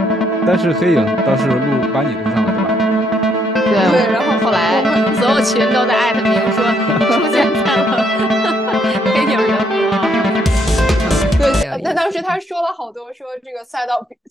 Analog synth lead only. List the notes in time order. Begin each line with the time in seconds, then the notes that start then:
3.55 C5
3.88 C5
4.20 D5
4.52 E5
4.85 E5
5.28 D5
5.60 D5
5.93 E5
6.25 E5
6.57 E5
7.01 D5
7.33 D5
7.65 E5
7.98 E5
8.30 E5
8.73 C5
9.06 C5
9.38 A4
9.70 G4
10.03 E4
10.46 C5
10.78 C5
11.11 D5
11.43 E5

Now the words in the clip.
但是黑影倒是录把你录上了，对吧？对对，然后后来 所有群都在艾特明说 你出现在了 黑影的 vlog 里，嗯，对，那当时他说了好多，说这个赛道